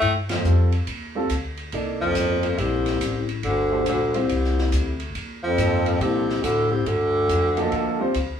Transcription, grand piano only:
0, 0, Header, 1, 2, 480
1, 0, Start_track
1, 0, Tempo, 427655
1, 24, Time_signature, 4, 2, 24, 8
1, 9419, End_track
2, 0, Start_track
2, 0, Title_t, "Grand piano"
2, 0, Program_c, 0, 0
2, 500, Note_on_c, 0, 55, 53
2, 507, Note_on_c, 0, 60, 46
2, 510, Note_on_c, 0, 65, 48
2, 516, Note_on_c, 0, 69, 56
2, 781, Note_off_c, 0, 55, 0
2, 784, Note_off_c, 0, 60, 0
2, 786, Note_off_c, 0, 65, 0
2, 789, Note_off_c, 0, 69, 0
2, 1292, Note_on_c, 0, 55, 65
2, 1296, Note_on_c, 0, 60, 63
2, 1302, Note_on_c, 0, 65, 60
2, 1305, Note_on_c, 0, 69, 72
2, 1446, Note_off_c, 0, 55, 0
2, 1448, Note_off_c, 0, 60, 0
2, 1450, Note_off_c, 0, 65, 0
2, 1452, Note_off_c, 0, 69, 0
2, 1941, Note_on_c, 0, 58, 53
2, 1950, Note_on_c, 0, 63, 52
2, 1951, Note_on_c, 0, 69, 50
2, 1958, Note_on_c, 0, 74, 61
2, 3280, Note_off_c, 0, 58, 0
2, 3284, Note_off_c, 0, 63, 0
2, 3285, Note_off_c, 0, 69, 0
2, 3288, Note_off_c, 0, 74, 0
2, 4163, Note_on_c, 0, 57, 66
2, 4169, Note_on_c, 0, 62, 61
2, 4170, Note_on_c, 0, 67, 59
2, 4178, Note_on_c, 0, 72, 75
2, 4321, Note_off_c, 0, 57, 0
2, 4324, Note_off_c, 0, 62, 0
2, 4324, Note_off_c, 0, 67, 0
2, 4328, Note_off_c, 0, 72, 0
2, 4645, Note_on_c, 0, 55, 63
2, 4649, Note_on_c, 0, 60, 62
2, 4656, Note_on_c, 0, 65, 55
2, 4658, Note_on_c, 0, 72, 69
2, 4802, Note_off_c, 0, 55, 0
2, 4804, Note_off_c, 0, 60, 0
2, 4807, Note_off_c, 0, 65, 0
2, 4808, Note_off_c, 0, 72, 0
2, 6257, Note_on_c, 0, 53, 64
2, 6263, Note_on_c, 0, 58, 53
2, 6271, Note_on_c, 0, 63, 52
2, 6273, Note_on_c, 0, 69, 64
2, 6988, Note_off_c, 0, 53, 0
2, 6991, Note_off_c, 0, 58, 0
2, 6995, Note_off_c, 0, 63, 0
2, 6996, Note_off_c, 0, 69, 0
2, 8493, Note_on_c, 0, 53, 80
2, 8498, Note_on_c, 0, 58, 75
2, 8505, Note_on_c, 0, 75, 66
2, 8511, Note_on_c, 0, 69, 82
2, 8943, Note_off_c, 0, 53, 0
2, 8946, Note_off_c, 0, 58, 0
2, 8949, Note_off_c, 0, 75, 0
2, 8952, Note_off_c, 0, 69, 0
2, 8974, Note_on_c, 0, 55, 76
2, 8979, Note_on_c, 0, 60, 66
2, 8982, Note_on_c, 0, 65, 68
2, 8988, Note_on_c, 0, 72, 81
2, 9128, Note_off_c, 0, 55, 0
2, 9130, Note_off_c, 0, 60, 0
2, 9131, Note_off_c, 0, 65, 0
2, 9135, Note_off_c, 0, 72, 0
2, 9419, End_track
0, 0, End_of_file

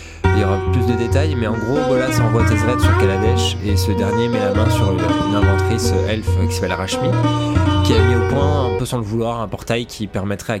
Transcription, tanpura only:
0, 0, Header, 1, 2, 480
1, 0, Start_track
1, 0, Tempo, 429799
1, 270, Time_signature, 3, 2, 24, 8
1, 9824, End_track
2, 0, Start_track
2, 0, Title_t, "Tanpura"
2, 0, Program_c, 0, 104
2, 273, Note_on_c, 0, 53, 53
2, 959, Note_on_c, 0, 58, 53
2, 1641, Note_off_c, 0, 58, 0
2, 1641, Note_on_c, 0, 58, 51
2, 2340, Note_on_c, 0, 46, 54
2, 3010, Note_off_c, 0, 53, 0
2, 3014, Note_on_c, 0, 53, 51
2, 3732, Note_off_c, 0, 58, 0
2, 3732, Note_on_c, 0, 58, 54
2, 4423, Note_off_c, 0, 58, 0
2, 4423, Note_on_c, 0, 58, 61
2, 5090, Note_off_c, 0, 46, 0
2, 5095, Note_on_c, 0, 46, 49
2, 5790, Note_off_c, 0, 53, 0
2, 5794, Note_on_c, 0, 53, 51
2, 6489, Note_off_c, 0, 58, 0
2, 6489, Note_on_c, 0, 58, 60
2, 7150, Note_off_c, 0, 58, 0
2, 7150, Note_on_c, 0, 58, 56
2, 7846, Note_off_c, 0, 46, 0
2, 7850, Note_on_c, 0, 46, 54
2, 8548, Note_off_c, 0, 53, 0
2, 8553, Note_on_c, 0, 53, 53
2, 9262, Note_off_c, 0, 58, 0
2, 9262, Note_on_c, 0, 58, 54
2, 9824, Note_off_c, 0, 46, 0
2, 9824, Note_off_c, 0, 53, 0
2, 9824, Note_off_c, 0, 58, 0
2, 9824, End_track
0, 0, End_of_file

